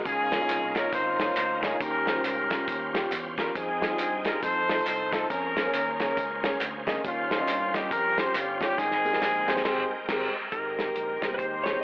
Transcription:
0.04 fingered electric bass C#2, upright piano C#3, tonewheel organ A#3 C#4 D#4 F4, horn section D#4 F4 G#4, kick, closed hi-hat, tambourine
0.32 upright piano A#3 D#4 F4 C#5, snare, closed hi-hat, tambourine
0.41 upright piano A#3 D#4 F4 C#5
0.49 fingered electric bass C2, clap, closed hi-hat, tambourine
0.76 upright piano A#3 D#4 F4 C#5, horn section A#4, kick, snare, clap, closed hi-hat, tambourine
0.93 fingered electric bass G#1, horn section D#4 F4 C5, kick, closed hi-hat, tambourine
1.19 upright piano A#3 D#4 F4 C#5, snare, closed hi-hat, tambourine
1.37 fingered electric bass D2, clap, closed hi-hat, tambourine
1.63 upright piano A#3 D#4 F4 C#5, horn section G#4, kick, snare, closed hi-hat, tambourine
1.80 fingered electric bass D#2, upright piano D#3, tonewheel organ C#4 F4 G4 C5, horn section C#4 G4 A#4, kick, closed hi-hat, tambourine
2.06 upright piano G3 C#4 F4 C5, snare, closed hi-hat, tambourine
2.15 upright piano G3 C#4 F4 C5
2.24 fingered electric bass C#2, horn section C#4 G4 A#4, clap, closed hi-hat, tambourine
2.51 upright piano G3 C#4 F4 A#4, kick, snare, clap, closed hi-hat, tambourine
2.68 fingered electric bass D#2, kick, closed hi-hat, tambourine
2.94 upright piano G3 C#4 F4 G4, snare, closed hi-hat, tambourine
3.12 fingered electric bass E2, clap, closed hi-hat, tambourine
3.38 upright piano G3 C#4 F4 A#4, kick, snare, closed hi-hat, tambourine
3.55 fingered electric bass F2, tonewheel organ F3 D#4 F#4 G#4, horn section C4 D#4 G#4, kick, closed hi-hat, tambourine
3.61 tonewheel organ G5
3.81 upright piano G3 D#4 F4 G#4, snare, closed hi-hat, tambourine
3.90 upright piano G3 D#4 F4 G#4
3.99 fingered electric bass G2, clap, closed hi-hat, tambourine
4.26 upright piano G3 D#4 F4 G#4, horn section A#4, kick, snare, clap, closed hi-hat, tambourine
4.43 fingered electric bass F2, tonewheel organ F3 C4 D#4 A4, horn section D#4 A4 C5, kick, closed hi-hat, tambourine
4.69 upright piano A3 D#4 F4 C5, snare, closed hi-hat, tambourine
4.87 fingered electric bass C2, clap, closed hi-hat, tambourine
5.13 upright piano A3 D#4 F4 C5, horn section A4, kick, snare, closed hi-hat, tambourine
5.30 fingered electric bass F2, tonewheel organ A#3 C#4 G#4 C5, horn section C#4 A#4, kick, closed hi-hat, tambourine
5.56 upright piano A#3 C#4 G#4 C5, snare, closed hi-hat, tambourine
5.65 upright piano A#3 C#4 G#4 C#5
5.74 fingered electric bass D#2, horn section C#4 A#4, clap, closed hi-hat, tambourine
6.00 upright piano A#3 C#4 G#4 C#5, kick, snare, clap, closed hi-hat, tambourine
6.17 fingered electric bass C#2, kick, closed hi-hat, tambourine
6.43 upright piano A#3 C#4 G#4 C#5, snare, closed hi-hat, tambourine
6.61 fingered electric bass D2, clap, closed hi-hat, tambourine
6.87 upright piano A#3 C#4 G#4 D#5, kick, snare, closed hi-hat, tambourine
7.04 fingered electric bass D#2, upright piano D#3, tonewheel organ G3 C#4 F4 B4, horn section A#3 C#4 F4, kick, closed hi-hat, tambourine
7.10 tonewheel organ C5
7.30 upright piano G3 C#4 F4 C5, snare, closed hi-hat, tambourine
7.39 upright piano G3 C#4 F4 D#5
7.48 fingered electric bass G2, clap, closed hi-hat, tambourine
7.74 upright piano G3 C#4 F4 D#5, horn section G4, kick, snare, clap, closed hi-hat, tambourine
7.91 fingered electric bass F2, horn section C#4 G4 A#4, kick, closed hi-hat, tambourine
8.18 upright piano G3 C#4 F4 C5, horn section C5, snare, closed hi-hat, tambourine
8.35 fingered electric bass G1, horn section F4, clap, closed hi-hat, tambourine
8.61 upright piano G3 C#4 F4 C#5, horn section G4, kick, snare, closed hi-hat, tambourine
8.77 fingered electric bass G#1, upright piano G#2, tonewheel organ G#3 C4 A#4 G5, horn section C4 D#4 G#4, kick, snare, tambourine
8.91 snare
9.05 upright piano G#3 C4 G4 A#4, tambourine
9.13 upright piano G#3 C4 G4 A#4, snare
9.22 fingered electric bass A#1, snare, clap, tambourine
9.48 upright piano G#3 C4 G4 C5, snare, clap, tambourine
9.57 snare
9.65 fingered electric bass G#1, upright piano G#3 C4 G4 C5, kick, snare, crash
10.09 fingered electric bass G#1, upright piano G#3 C4 G4 A#4, kick, snare, crash
10.52 fingered electric bass G#1, upright piano G#2, tonewheel organ G#3 C4 G4 A#4, horn section D#4 G4 A#4, electric slide guitar A#4, kick, closed hi-hat
10.79 upright piano G#3 C4 G4 A#4, snare, closed hi-hat
10.96 fingered electric bass A#1, closed hi-hat
11.22 fingered electric bass C2, upright piano G#3 C4 G4 C5, kick, snare, closed hi-hat
11.30 upright piano G#3 C4 G4 C5, electric slide guitar B4
11.38 fingered electric bass D#2, horn section D#4 G4 C5, electric slide guitar C5, kick, closed hi-hat
11.64 upright piano G#3 C4 G4 C5, electric slide guitar C#5, snare, closed hi-hat
11.74 upright piano G#3 C4 G4 C5

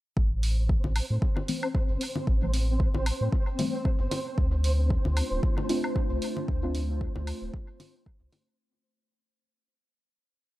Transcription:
0.17 sub bass A1, synth texture C4 C5, kick
0.43 open hi-hat
0.69 kick
0.84 sub bass A1, low conga
0.96 open hi-hat, low woodblock
1.10 sub bass A2
1.22 kick
1.37 low conga
1.48 synth stab E3 G3 A3 C4, open hi-hat
1.63 low woodblock
1.75 kick
1.89 sub bass G1
2.01 open hi-hat
2.16 low conga
2.27 sub bass A1, kick
2.42 synth stab E3 G3 A3 C4
2.54 open hi-hat
2.80 kick
2.95 sub bass A1, low conga
3.06 open hi-hat, low woodblock
3.21 sub bass A2
3.33 kick
3.59 synth stab E3 G3 A3 C4, open hi-hat, low conga
3.85 kick
4.00 sub bass G1
4.11 open hi-hat, low conga
4.38 sub bass D2, ambient pad A3 D4 F4 C5, kick
4.64 open hi-hat
4.90 kick
5.05 sub bass D2, low conga
5.17 open hi-hat, low woodblock
5.31 sub bass D1
5.43 kick
5.58 low conga
5.69 synth stab A3 C4 D4 F4, open hi-hat
5.84 low woodblock
5.96 kick
6.10 sub bass C2
6.22 open hi-hat
6.37 low conga
6.48 sub bass D2, kick
6.63 synth stab A3 C4 D4 F4
6.75 open hi-hat
7.01 kick
7.16 sub bass D2, low conga
7.27 open hi-hat, low woodblock
7.42 sub bass D1
7.54 kick
7.80 open hi-hat, low conga
8.06 kick
8.21 sub bass C2
8.33 open hi-hat, low conga

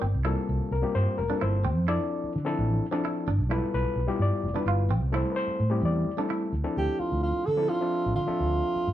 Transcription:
0.02 fretless electric bass G1, clean electric guitar C4
0.14 fretless electric bass C2
0.25 reed electric piano G3 A#3 C4 F4 A4, clean electric guitar E4
0.49 fretless electric bass C2
0.60 muted fretless electric bass stroke
0.71 fretless electric bass C2, reed electric piano A#4
0.82 reed electric piano G3 A#3 C4 F4 G4, muted fretless electric bass stroke
0.95 fretless electric bass G2, reed electric piano C5
1.07 muted fretless electric bass stroke
1.18 fretless electric bass F1, reed electric piano A#4
1.30 reed electric piano G3 A#3 C4 F4 A4, clean electric guitar D4
1.41 fretless electric bass G1, clean electric guitar E4, reed electric piano C5
1.65 fretless electric bass D2, clean electric guitar C4
1.76 fretless electric bass F2
1.88 reed electric piano F3 C4 D4 E4 A4 D5, clean electric guitar E4
2.24 muted fretless electric bass stroke
2.36 fretless electric bass D3
2.45 reed electric piano F3 C4 D4 E4 A4
2.59 fretless electric bass A1
2.91 reed electric piano F3 C4 D4 E4 A4, clean electric guitar D4
3.05 clean electric guitar E4
3.27 fretless electric bass G1, clean electric guitar D4
3.39 fretless electric bass B1
3.49 reed electric piano G3 B3 E4 F4 A4 B4, clean electric guitar E4
3.74 fretless electric bass B1, reed electric piano B4
3.86 muted fretless electric bass stroke
3.96 fretless electric bass B1
4.07 reed electric piano G3 B3 E4 F4 G4
4.19 fretless electric bass G2, reed electric piano D5
4.31 muted fretless electric bass stroke
4.43 fretless electric bass F1
4.54 reed electric piano G3 B3 E4 F4 B4, clean electric guitar D4
4.66 fretless electric bass G1, clean electric guitar F4
4.89 fretless electric bass A1, clean electric guitar C4
5.01 fretless electric bass C2
5.12 reed electric piano G3 A3 C4 E4 A4 C5, clean electric guitar E4
5.32 reed electric piano B4
5.36 reed electric piano C5
5.47 muted fretless electric bass stroke
5.60 fretless electric bass A2
5.70 reed electric piano G3 A3 C4 E4 G4
5.82 fretless electric bass E2, reed electric piano D5
6.17 reed electric piano G3 A3 C4 E4 A4, clean electric guitar D4
6.30 clean electric guitar E4
6.53 fretless electric bass D2
6.64 reed electric piano F3 C4 D4 E4 A4
6.77 fretless electric bass D2, alto saxophone G4
7.00 alto saxophone F4, muted fretless electric bass stroke
7.12 fretless electric bass D2
7.23 alto saxophone F4
7.45 fretless electric bass D3, alto saxophone A4
7.57 reed electric piano F3 C4 D4 E4 A4
7.69 alto saxophone F4
7.81 reed electric piano F3 C4 D4 A4 E5
8.06 fretless electric bass A1
8.16 fretless electric bass D3, alto saxophone F4
8.27 reed electric piano F3 C4 D4 A4 E5, muted fretless electric bass stroke
8.40 fretless electric bass D2
8.76 muted fretless electric bass stroke
8.87 fretless electric bass G2

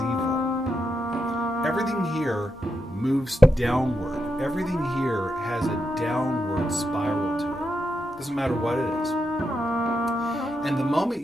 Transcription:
Already playing: duduk C4
0.19 frame drum
0.61 duduk C4
0.66 duduk A#3, frame drum
1.13 frame drum
2.62 frame drum
3.64 duduk D4, frame drum
4.14 frame drum
4.66 duduk F4
5.62 duduk D#4, frame drum
6.10 frame drum
6.57 duduk D4, frame drum
7.05 frame drum
7.53 duduk F4
8.46 duduk D#4, frame drum
8.92 frame drum
9.39 duduk A#3, frame drum
9.86 frame drum
10.34 duduk D4
10.40 duduk C4
10.47 duduk D4

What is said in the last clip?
evil. Everything here moves downward. Everything here has a downward spiral to it. Doesn't matter what it is. And the moment